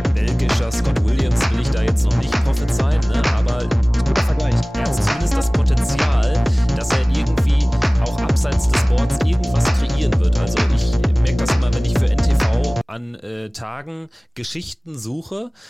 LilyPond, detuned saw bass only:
\new Staff \with { instrumentName = "Detuned saw bass" } { \clef bass \time 4/4 \key bes \phrygian \tempo 4 = 131 r16 bes,,16 ces,16 bes,,16 r16 bes,,16 bes,,16 bes,,16 r16 bes,,16 bes,,16 bes,,16 r16 bes,,16 bes,,16 bes,,16 | r16 bes,,16 ces,16 bes,,16 r16 bes,,16 bes,,16 bes,,16 r16 bes,,16 bes,,16 bes,,16 r16 bes,,16 bes,,16 bes,,16 | r16 bes,,16 ces,16 bes,,16 r16 bes,,16 bes,,16 bes,,16 r16 bes,,16 bes,,16 bes,,16 r16 aes,,16 bes,,16 bes,,16 | r16 bes,,16 ces,16 bes,,16 r16 bes,,16 bes,,16 bes,,16 r16 bes,,16 bes,,16 bes,,16 r16 bes,,16 bes,,16 bes,,16 |
r16 bes,,16 ces,16 bes,,16 r16 bes,,16 bes,,16 bes,,16 r16 bes,,16 bes,,16 bes,,16 r16 bes,,16 bes,,16 bes,,16 | r16 bes,,16 ces,16 bes,,16 r16 bes,,16 bes,,16 bes,,16 r16 bes,,16 bes,,16 bes,,16 r16 bes,,16 bes,,16 bes,,16 | r16 bes,,16 ces,16 bes,,16 r16 bes,,16 bes,,16 bes,,16 r16 bes,,16 bes,,16 bes,,16 r16 bes,,16 bes,,16 bes,16 | }